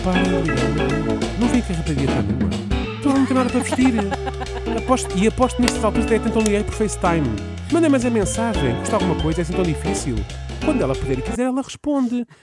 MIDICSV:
0, 0, Header, 1, 5, 480
1, 0, Start_track
1, 0, Tempo, 323799
1, 375, Time_signature, 4, 2, 24, 8
1, 16833, End_track
2, 0, Start_track
2, 0, Title_t, "Tonewheel organ"
2, 0, Program_c, 0, 16
2, 224, Note_on_c, 0, 73, 105
2, 225, Note_on_c, 0, 61, 79
2, 239, Note_on_c, 0, 69, 81
2, 240, Note_on_c, 0, 67, 76
2, 653, Note_off_c, 0, 61, 0
2, 653, Note_off_c, 0, 73, 0
2, 661, Note_off_c, 0, 67, 0
2, 661, Note_off_c, 0, 69, 0
2, 716, Note_on_c, 0, 64, 84
2, 718, Note_on_c, 0, 69, 101
2, 722, Note_on_c, 0, 57, 80
2, 727, Note_on_c, 0, 61, 75
2, 869, Note_off_c, 0, 69, 0
2, 872, Note_off_c, 0, 64, 0
2, 875, Note_off_c, 0, 57, 0
2, 877, Note_off_c, 0, 61, 0
2, 887, Note_on_c, 0, 69, 90
2, 900, Note_on_c, 0, 61, 68
2, 902, Note_on_c, 0, 57, 74
2, 904, Note_on_c, 0, 64, 67
2, 1155, Note_off_c, 0, 69, 0
2, 1161, Note_off_c, 0, 61, 0
2, 1163, Note_off_c, 0, 57, 0
2, 1164, Note_off_c, 0, 64, 0
2, 1169, Note_on_c, 0, 73, 112
2, 1179, Note_on_c, 0, 61, 94
2, 1182, Note_on_c, 0, 67, 104
2, 1187, Note_on_c, 0, 69, 103
2, 1330, Note_off_c, 0, 69, 0
2, 1335, Note_off_c, 0, 61, 0
2, 1337, Note_off_c, 0, 73, 0
2, 1343, Note_off_c, 0, 67, 0
2, 1345, Note_on_c, 0, 64, 71
2, 1348, Note_on_c, 0, 69, 96
2, 1353, Note_on_c, 0, 61, 70
2, 1355, Note_on_c, 0, 57, 73
2, 1782, Note_off_c, 0, 64, 0
2, 1784, Note_off_c, 0, 69, 0
2, 1786, Note_off_c, 0, 61, 0
2, 1788, Note_off_c, 0, 57, 0
2, 4203, Note_on_c, 0, 69, 81
2, 4666, Note_on_c, 0, 67, 70
2, 4695, Note_off_c, 0, 69, 0
2, 5167, Note_off_c, 0, 67, 0
2, 5178, Note_on_c, 0, 69, 75
2, 5541, Note_off_c, 0, 69, 0
2, 5608, Note_on_c, 0, 64, 56
2, 5655, Note_on_c, 0, 67, 74
2, 5663, Note_off_c, 0, 64, 0
2, 7029, Note_off_c, 0, 67, 0
2, 7092, Note_on_c, 0, 67, 86
2, 7808, Note_off_c, 0, 67, 0
2, 8044, Note_on_c, 0, 71, 97
2, 8317, Note_off_c, 0, 71, 0
2, 8355, Note_on_c, 0, 69, 90
2, 8435, Note_off_c, 0, 69, 0
2, 8526, Note_on_c, 0, 71, 91
2, 8658, Note_off_c, 0, 71, 0
2, 8828, Note_on_c, 0, 69, 104
2, 9453, Note_off_c, 0, 69, 0
2, 9471, Note_on_c, 0, 69, 86
2, 9779, Note_on_c, 0, 66, 73
2, 9782, Note_off_c, 0, 69, 0
2, 9970, Note_off_c, 0, 66, 0
2, 9972, Note_on_c, 0, 68, 77
2, 10870, Note_off_c, 0, 68, 0
2, 11916, Note_on_c, 0, 69, 82
2, 12043, Note_off_c, 0, 69, 0
2, 12239, Note_on_c, 0, 72, 109
2, 12660, Note_off_c, 0, 72, 0
2, 12707, Note_on_c, 0, 73, 105
2, 13351, Note_off_c, 0, 73, 0
2, 13369, Note_on_c, 0, 73, 90
2, 13493, Note_off_c, 0, 73, 0
2, 13635, Note_on_c, 0, 72, 85
2, 13820, Note_off_c, 0, 72, 0
2, 13832, Note_on_c, 0, 71, 89
2, 13960, Note_off_c, 0, 71, 0
2, 14136, Note_on_c, 0, 69, 66
2, 14741, Note_off_c, 0, 69, 0
2, 15777, Note_on_c, 0, 69, 102
2, 16031, Note_off_c, 0, 69, 0
2, 16052, Note_on_c, 0, 67, 89
2, 16366, Note_off_c, 0, 67, 0
2, 16384, Note_on_c, 0, 67, 71
2, 16510, Note_off_c, 0, 67, 0
2, 16541, Note_on_c, 0, 69, 96
2, 16833, Note_off_c, 0, 69, 0
2, 16833, End_track
3, 0, Start_track
3, 0, Title_t, "Hollow-body jazz guitar"
3, 0, Program_c, 1, 26
3, 202, Note_on_c, 1, 55, 81
3, 216, Note_on_c, 1, 59, 89
3, 224, Note_on_c, 1, 61, 95
3, 362, Note_off_c, 1, 55, 0
3, 369, Note_off_c, 1, 59, 0
3, 373, Note_off_c, 1, 61, 0
3, 1158, Note_on_c, 1, 55, 65
3, 1167, Note_on_c, 1, 59, 72
3, 1177, Note_on_c, 1, 61, 81
3, 1318, Note_off_c, 1, 55, 0
3, 1322, Note_off_c, 1, 59, 0
3, 1327, Note_off_c, 1, 61, 0
3, 2123, Note_on_c, 1, 54, 76
3, 2129, Note_on_c, 1, 57, 95
3, 2139, Note_on_c, 1, 62, 99
3, 2278, Note_off_c, 1, 54, 0
3, 2281, Note_off_c, 1, 57, 0
3, 2286, Note_off_c, 1, 62, 0
3, 3072, Note_on_c, 1, 59, 81
3, 3076, Note_on_c, 1, 52, 78
3, 3077, Note_on_c, 1, 62, 85
3, 3087, Note_on_c, 1, 68, 88
3, 3230, Note_off_c, 1, 59, 0
3, 3232, Note_off_c, 1, 52, 0
3, 3233, Note_off_c, 1, 62, 0
3, 3238, Note_off_c, 1, 68, 0
3, 4011, Note_on_c, 1, 55, 64
3, 4022, Note_on_c, 1, 59, 73
3, 4038, Note_on_c, 1, 61, 73
3, 4179, Note_off_c, 1, 55, 0
3, 4185, Note_off_c, 1, 59, 0
3, 4192, Note_off_c, 1, 61, 0
3, 4997, Note_on_c, 1, 55, 55
3, 5010, Note_on_c, 1, 59, 64
3, 5025, Note_on_c, 1, 61, 61
3, 5152, Note_off_c, 1, 55, 0
3, 5158, Note_off_c, 1, 59, 0
3, 5166, Note_off_c, 1, 61, 0
3, 6911, Note_on_c, 1, 58, 61
3, 6918, Note_on_c, 1, 64, 54
3, 6927, Note_on_c, 1, 69, 69
3, 7070, Note_off_c, 1, 58, 0
3, 7073, Note_off_c, 1, 64, 0
3, 7077, Note_off_c, 1, 69, 0
3, 8340, Note_on_c, 1, 59, 64
3, 8348, Note_on_c, 1, 62, 65
3, 8350, Note_on_c, 1, 69, 68
3, 8363, Note_on_c, 1, 73, 74
3, 8790, Note_off_c, 1, 59, 0
3, 8793, Note_off_c, 1, 62, 0
3, 8795, Note_off_c, 1, 69, 0
3, 8801, Note_off_c, 1, 73, 0
3, 8815, Note_on_c, 1, 59, 61
3, 8819, Note_on_c, 1, 69, 62
3, 8822, Note_on_c, 1, 62, 60
3, 8824, Note_on_c, 1, 73, 70
3, 9445, Note_off_c, 1, 59, 0
3, 9447, Note_off_c, 1, 69, 0
3, 9449, Note_off_c, 1, 62, 0
3, 9450, Note_off_c, 1, 73, 0
3, 10461, Note_on_c, 1, 56, 55
3, 10465, Note_on_c, 1, 62, 52
3, 10478, Note_on_c, 1, 64, 60
3, 11170, Note_off_c, 1, 56, 0
3, 11172, Note_off_c, 1, 62, 0
3, 11178, Note_off_c, 1, 64, 0
3, 12667, Note_on_c, 1, 54, 66
3, 12676, Note_on_c, 1, 61, 61
3, 12681, Note_on_c, 1, 64, 62
3, 12691, Note_on_c, 1, 69, 76
3, 13294, Note_off_c, 1, 54, 0
3, 13299, Note_off_c, 1, 61, 0
3, 13301, Note_off_c, 1, 64, 0
3, 13306, Note_off_c, 1, 69, 0
3, 13347, Note_on_c, 1, 54, 57
3, 13351, Note_on_c, 1, 61, 57
3, 13358, Note_on_c, 1, 64, 61
3, 13363, Note_on_c, 1, 69, 70
3, 13604, Note_off_c, 1, 54, 0
3, 13606, Note_off_c, 1, 61, 0
3, 13609, Note_off_c, 1, 64, 0
3, 13612, Note_off_c, 1, 69, 0
3, 14124, Note_on_c, 1, 57, 62
3, 14134, Note_on_c, 1, 62, 67
3, 14146, Note_on_c, 1, 66, 67
3, 14281, Note_off_c, 1, 57, 0
3, 14286, Note_off_c, 1, 62, 0
3, 14293, Note_off_c, 1, 66, 0
3, 14603, Note_on_c, 1, 56, 61
3, 14617, Note_on_c, 1, 62, 77
3, 14627, Note_on_c, 1, 67, 78
3, 14761, Note_off_c, 1, 56, 0
3, 14768, Note_off_c, 1, 62, 0
3, 14773, Note_off_c, 1, 67, 0
3, 15734, Note_on_c, 1, 55, 62
3, 15740, Note_on_c, 1, 59, 56
3, 15748, Note_on_c, 1, 61, 75
3, 15999, Note_off_c, 1, 55, 0
3, 16002, Note_off_c, 1, 59, 0
3, 16006, Note_off_c, 1, 61, 0
3, 16706, Note_on_c, 1, 54, 52
3, 16714, Note_on_c, 1, 58, 58
3, 16723, Note_on_c, 1, 60, 60
3, 16833, Note_off_c, 1, 54, 0
3, 16833, Note_off_c, 1, 58, 0
3, 16833, Note_off_c, 1, 60, 0
3, 16833, End_track
4, 0, Start_track
4, 0, Title_t, "Tonewheel organ"
4, 0, Program_c, 2, 16
4, 0, Note_on_c, 2, 31, 102
4, 361, Note_off_c, 2, 31, 0
4, 370, Note_on_c, 2, 33, 101
4, 836, Note_off_c, 2, 33, 0
4, 847, Note_on_c, 2, 35, 101
4, 1313, Note_off_c, 2, 35, 0
4, 1328, Note_on_c, 2, 31, 95
4, 1599, Note_off_c, 2, 31, 0
4, 1617, Note_on_c, 2, 31, 39
4, 1711, Note_off_c, 2, 31, 0
4, 1801, Note_on_c, 2, 33, 108
4, 2268, Note_off_c, 2, 33, 0
4, 2285, Note_on_c, 2, 35, 99
4, 2749, Note_off_c, 2, 35, 0
4, 2750, Note_on_c, 2, 38, 98
4, 3220, Note_off_c, 2, 38, 0
4, 3236, Note_on_c, 2, 40, 92
4, 3703, Note_off_c, 2, 40, 0
4, 3706, Note_on_c, 2, 44, 99
4, 3986, Note_off_c, 2, 44, 0
4, 4016, Note_on_c, 2, 44, 45
4, 4108, Note_off_c, 2, 44, 0
4, 4200, Note_on_c, 2, 45, 78
4, 4665, Note_off_c, 2, 45, 0
4, 4680, Note_on_c, 2, 43, 84
4, 5145, Note_off_c, 2, 43, 0
4, 5164, Note_on_c, 2, 42, 71
4, 5627, Note_off_c, 2, 42, 0
4, 5647, Note_on_c, 2, 40, 88
4, 6109, Note_off_c, 2, 40, 0
4, 6129, Note_on_c, 2, 37, 86
4, 6590, Note_off_c, 2, 37, 0
4, 6612, Note_on_c, 2, 35, 85
4, 7072, Note_off_c, 2, 35, 0
4, 7092, Note_on_c, 2, 36, 78
4, 7553, Note_off_c, 2, 36, 0
4, 7568, Note_on_c, 2, 34, 79
4, 8031, Note_off_c, 2, 34, 0
4, 8045, Note_on_c, 2, 35, 91
4, 8510, Note_off_c, 2, 35, 0
4, 8525, Note_on_c, 2, 38, 93
4, 8990, Note_off_c, 2, 38, 0
4, 9009, Note_on_c, 2, 37, 79
4, 9472, Note_off_c, 2, 37, 0
4, 9484, Note_on_c, 2, 35, 88
4, 9950, Note_off_c, 2, 35, 0
4, 9963, Note_on_c, 2, 34, 80
4, 10430, Note_off_c, 2, 34, 0
4, 10442, Note_on_c, 2, 38, 90
4, 10910, Note_off_c, 2, 38, 0
4, 10932, Note_on_c, 2, 41, 77
4, 11395, Note_off_c, 2, 41, 0
4, 11410, Note_on_c, 2, 46, 85
4, 11874, Note_off_c, 2, 46, 0
4, 11883, Note_on_c, 2, 45, 89
4, 12352, Note_off_c, 2, 45, 0
4, 12366, Note_on_c, 2, 43, 84
4, 12641, Note_off_c, 2, 43, 0
4, 12673, Note_on_c, 2, 43, 35
4, 12763, Note_off_c, 2, 43, 0
4, 12835, Note_on_c, 2, 42, 79
4, 13308, Note_off_c, 2, 42, 0
4, 13339, Note_on_c, 2, 40, 86
4, 13801, Note_off_c, 2, 40, 0
4, 13811, Note_on_c, 2, 35, 82
4, 14277, Note_off_c, 2, 35, 0
4, 14293, Note_on_c, 2, 38, 88
4, 14758, Note_off_c, 2, 38, 0
4, 14774, Note_on_c, 2, 34, 81
4, 15239, Note_off_c, 2, 34, 0
4, 15265, Note_on_c, 2, 36, 88
4, 15725, Note_off_c, 2, 36, 0
4, 15734, Note_on_c, 2, 33, 86
4, 16200, Note_off_c, 2, 33, 0
4, 16221, Note_on_c, 2, 31, 92
4, 16684, Note_off_c, 2, 31, 0
4, 16696, Note_on_c, 2, 35, 78
4, 16833, Note_off_c, 2, 35, 0
4, 16833, End_track
5, 0, Start_track
5, 0, Title_t, "Drums"
5, 181, Note_on_c, 9, 51, 57
5, 329, Note_off_c, 9, 51, 0
5, 367, Note_on_c, 9, 51, 81
5, 378, Note_on_c, 9, 36, 23
5, 515, Note_off_c, 9, 51, 0
5, 526, Note_off_c, 9, 36, 0
5, 668, Note_on_c, 9, 51, 58
5, 817, Note_off_c, 9, 51, 0
5, 845, Note_on_c, 9, 44, 68
5, 845, Note_on_c, 9, 51, 79
5, 853, Note_on_c, 9, 38, 88
5, 855, Note_on_c, 9, 36, 22
5, 994, Note_off_c, 9, 44, 0
5, 994, Note_off_c, 9, 51, 0
5, 1001, Note_off_c, 9, 38, 0
5, 1003, Note_off_c, 9, 36, 0
5, 1149, Note_on_c, 9, 51, 54
5, 1298, Note_off_c, 9, 51, 0
5, 1323, Note_on_c, 9, 51, 74
5, 1333, Note_on_c, 9, 36, 28
5, 1472, Note_off_c, 9, 51, 0
5, 1481, Note_off_c, 9, 36, 0
5, 1624, Note_on_c, 9, 51, 57
5, 1773, Note_off_c, 9, 51, 0
5, 1801, Note_on_c, 9, 44, 62
5, 1801, Note_on_c, 9, 51, 82
5, 1808, Note_on_c, 9, 36, 28
5, 1808, Note_on_c, 9, 38, 85
5, 1949, Note_off_c, 9, 44, 0
5, 1949, Note_off_c, 9, 51, 0
5, 1956, Note_off_c, 9, 36, 0
5, 1956, Note_off_c, 9, 38, 0
5, 2093, Note_on_c, 9, 51, 59
5, 2101, Note_on_c, 9, 38, 60
5, 2242, Note_off_c, 9, 51, 0
5, 2249, Note_off_c, 9, 38, 0
5, 2279, Note_on_c, 9, 51, 78
5, 2285, Note_on_c, 9, 36, 27
5, 2427, Note_off_c, 9, 51, 0
5, 2433, Note_off_c, 9, 36, 0
5, 2570, Note_on_c, 9, 51, 57
5, 2719, Note_off_c, 9, 51, 0
5, 2751, Note_on_c, 9, 44, 72
5, 2899, Note_off_c, 9, 44, 0
5, 2919, Note_on_c, 9, 38, 69
5, 3068, Note_off_c, 9, 38, 0
5, 3083, Note_on_c, 9, 38, 83
5, 3231, Note_off_c, 9, 38, 0
5, 3236, Note_on_c, 9, 48, 76
5, 3384, Note_off_c, 9, 48, 0
5, 3401, Note_on_c, 9, 48, 93
5, 3549, Note_off_c, 9, 48, 0
5, 3567, Note_on_c, 9, 48, 112
5, 3715, Note_off_c, 9, 48, 0
5, 3720, Note_on_c, 9, 44, 65
5, 3728, Note_on_c, 9, 38, 63
5, 3869, Note_off_c, 9, 44, 0
5, 3876, Note_off_c, 9, 38, 0
5, 4019, Note_on_c, 9, 49, 93
5, 4020, Note_on_c, 9, 36, 84
5, 4167, Note_off_c, 9, 49, 0
5, 4168, Note_off_c, 9, 36, 0
5, 4207, Note_on_c, 9, 36, 25
5, 4355, Note_off_c, 9, 36, 0
5, 4497, Note_on_c, 9, 51, 42
5, 4645, Note_off_c, 9, 51, 0
5, 4676, Note_on_c, 9, 44, 45
5, 4676, Note_on_c, 9, 51, 65
5, 4688, Note_on_c, 9, 36, 20
5, 4825, Note_off_c, 9, 44, 0
5, 4825, Note_off_c, 9, 51, 0
5, 4836, Note_off_c, 9, 36, 0
5, 4979, Note_on_c, 9, 51, 41
5, 5127, Note_off_c, 9, 51, 0
5, 5168, Note_on_c, 9, 51, 65
5, 5172, Note_on_c, 9, 36, 22
5, 5316, Note_off_c, 9, 51, 0
5, 5320, Note_off_c, 9, 36, 0
5, 5462, Note_on_c, 9, 51, 45
5, 5469, Note_on_c, 9, 38, 43
5, 5610, Note_off_c, 9, 51, 0
5, 5617, Note_off_c, 9, 38, 0
5, 5647, Note_on_c, 9, 44, 56
5, 5647, Note_on_c, 9, 51, 68
5, 5654, Note_on_c, 9, 36, 26
5, 5795, Note_off_c, 9, 44, 0
5, 5795, Note_off_c, 9, 51, 0
5, 5802, Note_off_c, 9, 36, 0
5, 5950, Note_on_c, 9, 51, 45
5, 6098, Note_off_c, 9, 51, 0
5, 6130, Note_on_c, 9, 51, 63
5, 6136, Note_on_c, 9, 36, 20
5, 6278, Note_off_c, 9, 51, 0
5, 6284, Note_off_c, 9, 36, 0
5, 6429, Note_on_c, 9, 51, 42
5, 6577, Note_off_c, 9, 51, 0
5, 6612, Note_on_c, 9, 44, 47
5, 6612, Note_on_c, 9, 51, 68
5, 6616, Note_on_c, 9, 36, 19
5, 6761, Note_off_c, 9, 44, 0
5, 6761, Note_off_c, 9, 51, 0
5, 6764, Note_off_c, 9, 36, 0
5, 6906, Note_on_c, 9, 51, 41
5, 7055, Note_off_c, 9, 51, 0
5, 7082, Note_on_c, 9, 51, 56
5, 7092, Note_on_c, 9, 36, 18
5, 7231, Note_off_c, 9, 51, 0
5, 7240, Note_off_c, 9, 36, 0
5, 7386, Note_on_c, 9, 51, 46
5, 7535, Note_off_c, 9, 51, 0
5, 7560, Note_on_c, 9, 44, 57
5, 7560, Note_on_c, 9, 51, 64
5, 7569, Note_on_c, 9, 36, 24
5, 7708, Note_off_c, 9, 44, 0
5, 7708, Note_off_c, 9, 51, 0
5, 7718, Note_off_c, 9, 36, 0
5, 7857, Note_on_c, 9, 51, 46
5, 8006, Note_off_c, 9, 51, 0
5, 8039, Note_on_c, 9, 51, 61
5, 8046, Note_on_c, 9, 36, 23
5, 8187, Note_off_c, 9, 51, 0
5, 8195, Note_off_c, 9, 36, 0
5, 8339, Note_on_c, 9, 51, 45
5, 8343, Note_on_c, 9, 36, 50
5, 8488, Note_off_c, 9, 51, 0
5, 8491, Note_off_c, 9, 36, 0
5, 8523, Note_on_c, 9, 44, 52
5, 8523, Note_on_c, 9, 51, 64
5, 8528, Note_on_c, 9, 36, 19
5, 8672, Note_off_c, 9, 44, 0
5, 8672, Note_off_c, 9, 51, 0
5, 8676, Note_off_c, 9, 36, 0
5, 8822, Note_on_c, 9, 51, 42
5, 8823, Note_on_c, 9, 36, 54
5, 8970, Note_off_c, 9, 51, 0
5, 8972, Note_off_c, 9, 36, 0
5, 9007, Note_on_c, 9, 36, 26
5, 9009, Note_on_c, 9, 51, 63
5, 9155, Note_off_c, 9, 36, 0
5, 9157, Note_off_c, 9, 51, 0
5, 9300, Note_on_c, 9, 51, 43
5, 9449, Note_off_c, 9, 51, 0
5, 9486, Note_on_c, 9, 44, 52
5, 9486, Note_on_c, 9, 51, 69
5, 9488, Note_on_c, 9, 36, 21
5, 9635, Note_off_c, 9, 44, 0
5, 9635, Note_off_c, 9, 51, 0
5, 9637, Note_off_c, 9, 36, 0
5, 9780, Note_on_c, 9, 51, 43
5, 9928, Note_off_c, 9, 51, 0
5, 9966, Note_on_c, 9, 51, 58
5, 9968, Note_on_c, 9, 36, 21
5, 10114, Note_off_c, 9, 51, 0
5, 10117, Note_off_c, 9, 36, 0
5, 10263, Note_on_c, 9, 51, 42
5, 10411, Note_off_c, 9, 51, 0
5, 10450, Note_on_c, 9, 44, 51
5, 10450, Note_on_c, 9, 51, 62
5, 10452, Note_on_c, 9, 36, 24
5, 10598, Note_off_c, 9, 44, 0
5, 10598, Note_off_c, 9, 51, 0
5, 10601, Note_off_c, 9, 36, 0
5, 10745, Note_on_c, 9, 51, 42
5, 10894, Note_off_c, 9, 51, 0
5, 10935, Note_on_c, 9, 36, 21
5, 10935, Note_on_c, 9, 51, 56
5, 11083, Note_off_c, 9, 36, 0
5, 11083, Note_off_c, 9, 51, 0
5, 11229, Note_on_c, 9, 51, 44
5, 11377, Note_off_c, 9, 51, 0
5, 11409, Note_on_c, 9, 44, 56
5, 11409, Note_on_c, 9, 51, 63
5, 11413, Note_on_c, 9, 36, 24
5, 11557, Note_off_c, 9, 44, 0
5, 11557, Note_off_c, 9, 51, 0
5, 11561, Note_off_c, 9, 36, 0
5, 11698, Note_on_c, 9, 51, 46
5, 11847, Note_off_c, 9, 51, 0
5, 11881, Note_on_c, 9, 51, 63
5, 11892, Note_on_c, 9, 36, 27
5, 12029, Note_off_c, 9, 51, 0
5, 12041, Note_off_c, 9, 36, 0
5, 12187, Note_on_c, 9, 51, 43
5, 12191, Note_on_c, 9, 36, 48
5, 12335, Note_off_c, 9, 51, 0
5, 12339, Note_off_c, 9, 36, 0
5, 12366, Note_on_c, 9, 44, 48
5, 12366, Note_on_c, 9, 51, 65
5, 12375, Note_on_c, 9, 36, 21
5, 12515, Note_off_c, 9, 44, 0
5, 12515, Note_off_c, 9, 51, 0
5, 12523, Note_off_c, 9, 36, 0
5, 12661, Note_on_c, 9, 51, 72
5, 12672, Note_on_c, 9, 36, 72
5, 12810, Note_off_c, 9, 51, 0
5, 12820, Note_off_c, 9, 36, 0
5, 13155, Note_on_c, 9, 51, 43
5, 13162, Note_on_c, 9, 38, 55
5, 13303, Note_off_c, 9, 51, 0
5, 13310, Note_off_c, 9, 38, 0
5, 13337, Note_on_c, 9, 44, 55
5, 13337, Note_on_c, 9, 51, 67
5, 13341, Note_on_c, 9, 36, 18
5, 13485, Note_off_c, 9, 44, 0
5, 13485, Note_off_c, 9, 51, 0
5, 13489, Note_off_c, 9, 36, 0
5, 13623, Note_on_c, 9, 51, 46
5, 13634, Note_on_c, 9, 36, 59
5, 13772, Note_off_c, 9, 51, 0
5, 13782, Note_off_c, 9, 36, 0
5, 13812, Note_on_c, 9, 51, 57
5, 13818, Note_on_c, 9, 36, 25
5, 13960, Note_off_c, 9, 51, 0
5, 13967, Note_off_c, 9, 36, 0
5, 14109, Note_on_c, 9, 51, 42
5, 14257, Note_off_c, 9, 51, 0
5, 14295, Note_on_c, 9, 44, 50
5, 14295, Note_on_c, 9, 51, 68
5, 14300, Note_on_c, 9, 36, 21
5, 14443, Note_off_c, 9, 44, 0
5, 14443, Note_off_c, 9, 51, 0
5, 14449, Note_off_c, 9, 36, 0
5, 14595, Note_on_c, 9, 51, 42
5, 14603, Note_on_c, 9, 38, 57
5, 14744, Note_off_c, 9, 51, 0
5, 14751, Note_off_c, 9, 38, 0
5, 14776, Note_on_c, 9, 51, 54
5, 14783, Note_on_c, 9, 36, 23
5, 14783, Note_on_c, 9, 38, 34
5, 14924, Note_off_c, 9, 51, 0
5, 14931, Note_off_c, 9, 36, 0
5, 14931, Note_off_c, 9, 38, 0
5, 15076, Note_on_c, 9, 51, 45
5, 15077, Note_on_c, 9, 36, 52
5, 15224, Note_off_c, 9, 51, 0
5, 15225, Note_off_c, 9, 36, 0
5, 15261, Note_on_c, 9, 44, 55
5, 15261, Note_on_c, 9, 51, 62
5, 15264, Note_on_c, 9, 36, 22
5, 15409, Note_off_c, 9, 44, 0
5, 15409, Note_off_c, 9, 51, 0
5, 15413, Note_off_c, 9, 36, 0
5, 15551, Note_on_c, 9, 51, 45
5, 15558, Note_on_c, 9, 38, 35
5, 15699, Note_off_c, 9, 51, 0
5, 15706, Note_off_c, 9, 38, 0
5, 15734, Note_on_c, 9, 51, 64
5, 15740, Note_on_c, 9, 36, 22
5, 15882, Note_off_c, 9, 51, 0
5, 15888, Note_off_c, 9, 36, 0
5, 16028, Note_on_c, 9, 51, 47
5, 16176, Note_off_c, 9, 51, 0
5, 16217, Note_on_c, 9, 44, 62
5, 16217, Note_on_c, 9, 51, 59
5, 16221, Note_on_c, 9, 36, 25
5, 16366, Note_off_c, 9, 44, 0
5, 16366, Note_off_c, 9, 51, 0
5, 16369, Note_off_c, 9, 36, 0
5, 16508, Note_on_c, 9, 51, 42
5, 16656, Note_off_c, 9, 51, 0
5, 16691, Note_on_c, 9, 51, 57
5, 16698, Note_on_c, 9, 36, 24
5, 16833, Note_off_c, 9, 36, 0
5, 16833, Note_off_c, 9, 51, 0
5, 16833, End_track
0, 0, End_of_file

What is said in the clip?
parem de ligar à Margarida. Não veem que a rapariga está nua. Então não tem nada para vestir. Aposto- e aposto nestas alturas até tentam ligar por FaceTime. Mandem mais a mensagem. Custa alguma coisa? É assim tão difícil. Quando ela puder e quiser, ela responde.